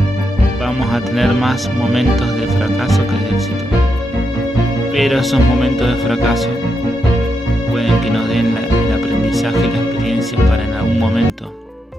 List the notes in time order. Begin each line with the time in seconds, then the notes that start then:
Already playing: A#3 D4 D5
0.17 G2 A#3 D4
0.38 G1 G2 A#3 D4 G4 D5, taiko
0.80 G1 G2 A#3
1.01 G2 A#3 D4
1.21 G1 G2 A#3 G4
1.42 G2 A#3 D4
1.63 G1 G2 A#3
1.84 G2 A#3 D4
2.04 G1 G2 A#3 G4, taiko
2.47 G1 G2 A#3
2.67 G2 A#3 D4
2.88 G1 G2 A#3 G4
3.09 G2 A#3 D4
3.30 G1 G2 A#3
3.50 G2 A#3 D4
3.71 A#1 A#2 A#3 C#4 F4 C#5, taiko
4.13 A#1 A#2 A#3
4.34 A#2 A#3 C#4
4.55 A#1 A#2 A#3 F4
4.76 A#2 A#3 C#4
4.96 A#1 A#2 A#3
5.18 A#2 A#3 C#4
5.38 A#1 A#2 A#3 F4, taiko
5.80 A#1 A#2 A#3
6.01 A#2 A#3 C#4
6.21 A#1 A#2 A#3 F4
6.41 A#2 A#3 C#4
6.63 A#1 A#2 A#3
6.82 A#2 A#3 C#4
7.04 A#1 A#2 A#3 C#4 F4 C#5, taiko
7.45 A#1 A#2 A#3
7.67 A#2 A#3 C#4
7.87 A#1 A#2 A#3 F4
8.09 A#2 A#3 C#4
8.29 A#1 A#2 A#3
8.48 A#2 A#3 C#4
8.70 A#1 A#2 A#3 F4, taiko
9.11 A#1 A#2 A#3
9.33 A#2 A#3 C#4
9.53 A#1 A#2 A#3 F4
9.74 A#2 A#3 C#4
9.95 A#1 A#2 A#3
10.15 A#2 A#3 C#4
10.35 F#1 F#2 A#3 C#4 F#4 C#5, taiko
10.79 F#1 F#2 A#3
10.99 F#2 A#3 C#4
11.21 F#1 F#2 A#3 F#4